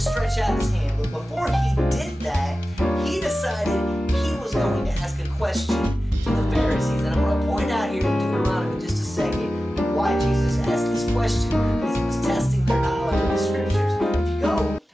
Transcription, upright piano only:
0.06 0.19 D#5 medium
0.23 0.48 F5 medium
0.47 0.60 G#3 medium
0.47 0.60 A#3 medium
0.47 0.61 C#4 medium
0.47 0.61 F#4 medium
1.37 1.50 F5 medium
1.53 1.69 G5 loud
1.77 1.90 G#3 medium
1.77 1.91 C4 medium
1.77 1.91 D4 medium
1.77 1.91 F4 medium
2.79 3.05 G3 medium
2.79 3.06 A#3 medium
2.79 3.06 D4 medium
2.79 3.06 F4 medium
2.84 3.22 C#5 medium
3.25 3.52 D5 medium
3.65 4.32 G3 medium
3.65 4.33 A#3 medium
3.65 4.33 D4 medium
3.65 4.33 F4 medium
4.13 4.52 C#5 medium
4.54 4.79 G#3 medium
4.54 4.80 C4 medium
4.54 4.80 C#4 medium
4.54 4.80 F4 medium
4.54 4.73 D#5 medium
5.69 5.83 G3 medium
5.69 5.83 A#3 medium
5.69 5.83 C#4 medium
5.69 5.83 F4 medium
6.26 7.11 D#3 medium
6.26 6.55 G3 medium
6.26 6.33 A#3 medium
6.55 6.69 G3 medium
6.55 6.70 C4 medium
6.55 6.71 D#4 loud
6.71 7.15 G3 medium
6.71 7.14 A#3 medium
6.71 7.38 C4 medium
6.71 7.38 D#4 medium
7.16 7.57 G3 medium
7.16 7.58 A#3 medium
7.16 7.59 D4 medium
7.58 8.02 G3 medium
7.58 8.03 A#3 soft
7.58 8.03 C4 medium
7.58 8.03 D4 medium
8.04 8.32 F3 medium
8.04 8.87 G#3 medium
8.04 8.33 C#4 loud
8.33 9.16 D#3 medium
8.33 9.15 F3 medium
8.33 8.73 B3 medium
9.17 9.73 F3 medium
9.17 9.74 G#3 medium
9.17 9.74 B3 medium
9.17 9.74 D#4 medium
9.78 10.03 F3 medium
9.78 10.04 G3 medium
9.78 10.04 A#3 medium
9.78 10.04 D4 medium
10.05 10.65 A#3 medium
10.05 10.65 D4 medium
10.05 10.46 G4 loud
10.66 11.49 A#3 medium
10.66 11.49 D4 medium
10.66 11.50 F4 loud
11.52 11.82 A#3 medium
11.52 11.82 D#4 medium
11.81 12.37 F3 medium
11.81 12.23 A#3 medium
11.81 12.22 C#4 medium
12.23 12.37 E3 medium
12.23 12.38 G3 medium
12.23 12.38 A#3 medium
12.23 12.38 D4 medium
12.70 13.24 E4 medium
12.70 13.11 G4 medium
12.70 13.10 A#4 loud
13.12 13.67 G3 medium
13.12 13.67 G#3 medium
13.12 13.29 C4 medium
13.12 13.29 D#4 medium
13.12 13.26 G4 medium
13.30 14.00 C4 medium
13.30 14.00 D#4 medium
13.30 13.69 G4 loud
13.74 13.99 G#4 medium
14.00 14.13 G3 medium
14.00 14.13 G#3 medium
14.00 14.14 C4 medium
14.00 14.14 D#4 medium
14.00 14.41 F4 medium
14.43 14.78 G3 medium
14.43 14.78 G#3 medium
14.43 14.78 D#4 medium

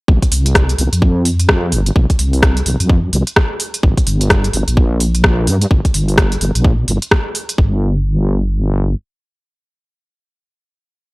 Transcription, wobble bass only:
0.08 0.19 C2 medium
0.32 0.75 C2 medium
0.79 0.89 C2 medium
0.93 1.74 F2 loud
1.72 1.91 G1 loud
1.96 2.06 C2 medium
2.19 2.62 C2 medium
2.66 2.77 C2 medium
2.80 3.09 F2 loud
3.13 3.24 C2 medium
3.83 3.94 G1 loud
4.07 4.50 G1 medium
4.54 4.64 G1 medium
4.68 5.49 A#1 medium
5.47 5.66 G2 loud
5.71 5.81 G1 loud
5.94 6.37 G1 medium
6.41 6.52 G1 medium
6.55 6.84 A#1 loud
6.88 6.99 G1 medium
7.58 8.95 G1 medium

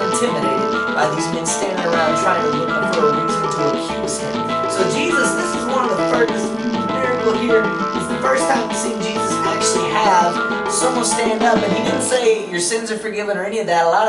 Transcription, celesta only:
0.00 0.15 E6 medium
0.14 0.27 B5 medium
0.14 0.29 D6 medium
0.29 0.35 A5 medium
0.29 0.35 C6 loud
0.43 0.71 A5 medium
0.43 0.71 E6 loud
0.74 1.02 D6 medium
0.74 1.04 F6 loud
1.03 1.10 B5 medium
1.03 1.10 D6 loud
1.19 1.47 G#5 medium
1.19 1.47 B5 medium
1.47 1.90 F5 medium
1.47 1.89 A5 medium
1.93 2.00 A5 medium
1.93 2.01 E6 loud
2.10 2.65 C6 medium
2.10 2.65 E6 loud
2.70 2.97 D6 medium
2.70 3.00 F6 loud
3.01 3.42 C6 medium
3.01 3.42 E6 loud
3.45 3.59 B5 medium
3.45 3.60 D6 loud
3.60 4.02 G#5 medium
3.60 4.01 B5 medium
4.35 4.41 A5 medium
4.35 4.43 E6 loud
4.50 5.06 C6 medium
4.50 5.06 E6 loud
5.12 5.38 D6 medium
5.12 5.39 F6 loud
5.41 5.83 C6 medium
5.41 5.82 E6 loud
5.86 5.99 B5 medium
5.86 5.99 D6 loud
6.01 6.43 G#5 medium
6.01 6.42 B5 medium
6.76 6.89 A5 medium
6.76 6.90 E6 loud
6.91 7.46 C6 medium
6.91 7.47 E6 loud
7.51 7.78 D6 medium
7.51 7.78 F6 loud
7.81 8.23 C6 medium
7.81 8.22 E6 loud
8.25 8.39 B5 medium
8.25 8.39 D6 loud
8.41 8.83 G#5 medium
8.41 8.82 B5 medium
9.16 9.23 A5 medium
9.16 9.23 E6 loud
9.31 9.73 C6 medium
9.31 9.77 E6 loud
9.76 9.90 B5 medium
9.76 9.90 D6 medium
9.92 9.99 A5 medium
9.92 9.99 C6 loud
10.07 10.35 A5 medium
10.07 10.35 E6 loud
10.37 10.64 D6 medium
10.37 10.67 F6 loud
10.66 10.80 B5 medium
10.66 10.80 D6 loud
10.81 11.09 G#5 medium
10.81 11.10 B5 medium
11.11 11.54 F5 medium
11.11 11.53 A5 medium

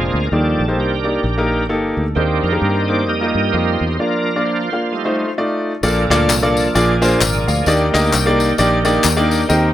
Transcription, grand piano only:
0.00 0.19 A#3 medium
0.00 0.19 F4 medium
0.00 0.19 G#4 medium
0.00 0.19 C5 medium
0.32 1.01 D#3 medium
0.32 0.59 A#3 medium
0.32 0.59 D#4 medium
0.32 0.59 G4 medium
0.32 0.59 D5 medium
0.68 0.91 A#3 medium
0.68 0.91 D#4 medium
0.68 0.91 G4 medium
0.68 0.91 C5 medium
1.04 1.23 A#3 medium
1.04 1.24 D#4 medium
1.04 1.24 G4 medium
1.04 1.24 D5 medium
1.38 1.60 A#3 medium
1.38 1.60 D#4 medium
1.38 1.61 G4 medium
1.38 1.61 A#4 medium
1.69 2.03 A#3 medium
1.69 2.03 D#4 medium
1.69 2.03 G4 medium
1.69 2.03 A4 medium
2.16 2.85 D#3 medium
2.16 2.43 A#3 medium
2.16 2.43 D#4 medium
2.16 2.43 G4 medium
2.16 2.43 C5 medium
2.52 2.75 A#3 medium
2.52 2.75 D#4 medium
2.52 2.75 G4 medium
2.52 2.75 A#4 medium
2.89 3.08 A#3 medium
2.89 3.08 D#4 medium
2.89 3.08 G4 medium
2.89 3.08 C5 medium
3.21 3.44 A#3 medium
3.21 3.44 F4 medium
3.21 3.44 G4 medium
3.21 3.44 D#5 medium
3.54 3.87 A#3 medium
3.54 3.87 F4 medium
3.54 3.87 G4 medium
3.54 3.87 D#5 medium
3.99 4.27 A#3 medium
3.99 4.27 D4 medium
3.99 4.27 F4 medium
3.99 4.27 D5 medium
4.36 4.59 A#3 medium
4.36 4.59 D4 medium
4.36 4.59 F4 medium
4.36 4.59 D5 medium
4.72 4.91 A#3 medium
4.72 4.92 D4 medium
4.72 4.92 F4 medium
4.72 4.92 F5 medium
5.05 5.28 A3 medium
5.05 5.28 D#4 medium
5.05 5.28 F4 medium
5.05 5.28 C5 medium
5.38 5.71 A3 medium
5.38 5.71 D#4 medium
5.38 5.71 F4 medium
5.38 5.71 D5 medium
5.83 6.52 A#2 medium
5.83 6.01 A#3 medium
5.83 6.01 D4 medium
5.83 6.01 F4 medium
5.83 6.01 A4 medium
5.83 6.01 D5 loud
6.10 6.29 A#3 loud
6.10 6.29 D4 medium
6.10 6.29 F4 medium
6.10 6.29 A4 medium
6.10 6.30 D5 loud
6.43 6.66 A#3 medium
6.43 6.66 D4 medium
6.43 6.66 F4 medium
6.43 6.66 A4 medium
6.43 6.66 D5 loud
6.75 7.44 A#2 medium
6.75 6.93 A#3 medium
6.75 6.93 D4 medium
6.75 6.93 F4 medium
6.75 6.93 G#4 medium
6.75 6.93 D5 loud
7.02 7.21 A#3 medium
7.02 7.21 D4 medium
7.02 7.21 F4 medium
7.02 7.21 G#4 medium
7.02 7.21 C5 loud
7.20 7.47 A#4 medium
7.20 7.46 D5 medium
7.48 7.66 D5 medium
7.48 7.91 F5 medium
7.67 8.36 D#3 medium
7.67 7.85 A#3 medium
7.67 7.85 D4 medium
7.67 7.85 D#4 medium
7.67 7.85 G4 medium
7.67 7.85 D5 loud
7.94 8.13 A#3 loud
7.94 8.13 D4 medium
7.94 8.13 D#4 medium
7.94 8.13 G4 medium
7.94 8.13 D#5 loud
8.26 8.49 A#3 medium
8.26 8.49 D4 medium
8.26 8.49 D#4 medium
8.26 8.49 G4 medium
8.26 8.49 D5 loud
8.58 8.76 A#3 medium
8.58 8.76 D4 medium
8.58 8.77 D#4 medium
8.58 8.77 G4 medium
8.58 8.77 D5 loud
8.85 9.04 A#3 medium
8.85 9.04 D4 medium
8.85 9.04 D#4 medium
8.85 9.04 G4 medium
8.85 9.04 D5 loud
9.17 9.40 A#3 medium
9.17 9.40 D4 medium
9.17 9.40 D#4 medium
9.17 9.40 G4 medium
9.17 9.40 D5 loud
9.49 9.74 D#3 medium
9.49 9.67 C4 medium
9.49 9.68 D#4 medium
9.49 9.67 G4 medium
9.49 9.68 A#4 medium
9.49 9.68 D#5 loud

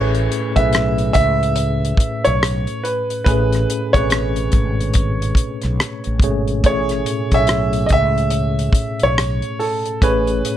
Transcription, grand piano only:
0.00 0.52 C#5 medium
0.56 1.12 E5 medium
1.13 2.28 E5 loud
2.24 2.85 C#5 medium
2.84 3.23 B4 medium
3.24 3.96 B4 medium
3.93 6.17 C#5 medium
6.66 7.35 C#5 medium
7.34 7.88 E5 loud
7.86 7.91 D#5 medium
7.93 9.05 E5 medium
9.03 9.63 C#5 medium
9.59 10.03 A4 medium
10.03 10.57 B4 medium

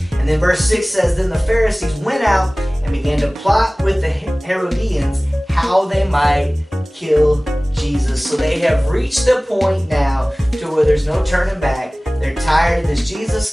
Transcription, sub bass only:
0.12 0.49 A#1 loud
0.60 0.70 A#1 loud
1.04 1.28 F#1 loud
1.35 1.72 F1 loud
1.82 1.93 G#1 medium
2.26 2.50 C2 medium
2.57 2.94 F1 loud
3.05 3.28 G#1 medium
3.49 3.62 G#1 medium
3.79 4.17 C#2 loud
4.27 4.38 C#2 loud
4.71 5.03 G#1 medium
5.02 5.39 C#2 loud
5.49 5.60 C#2 medium
5.94 6.17 C#2 loud
6.24 6.61 D#2 loud
6.72 6.83 F#2 medium
7.16 7.40 A#1 medium
7.47 7.84 F#1 loud
7.94 8.18 A#1 medium
8.39 8.52 A#1 loud
8.69 9.06 A#1 loud
9.17 9.27 A#1 medium
9.61 9.85 F2 medium
9.92 10.29 A#1 loud
10.39 10.50 A#1 medium
10.83 11.07 F#1 medium
11.14 11.51 F1 loud
11.62 11.72 G#1 medium
12.06 12.30 C2 medium
12.37 12.74 F1 loud
12.84 13.08 G#1 medium
13.28 13.42 G#1 medium

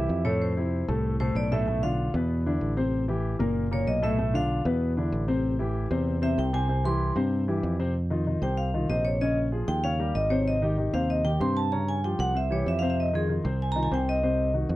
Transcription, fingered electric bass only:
0.09 0.83 F2 medium
0.88 1.32 C2 loud
1.35 2.09 B1 medium
2.14 2.58 E2 medium
2.61 3.34 A1 medium
3.40 3.84 F#1 medium
3.87 4.60 B1 medium
4.65 5.09 E2 loud
5.12 5.85 A1 loud
5.91 6.35 E2 loud
6.38 7.11 C2 loud
7.16 7.60 G2 medium
7.63 8.36 F2 medium
8.42 8.86 C2 medium
8.89 9.62 A#1 medium
9.68 10.12 D#2 loud
10.15 10.88 G#1 medium
10.93 11.37 D#2 medium
11.40 12.13 G2 medium
12.19 12.63 C2 loud
12.66 13.39 F2 medium
13.45 13.88 C2 loud
13.91 14.64 C2 medium
14.69 14.76 F2 loud

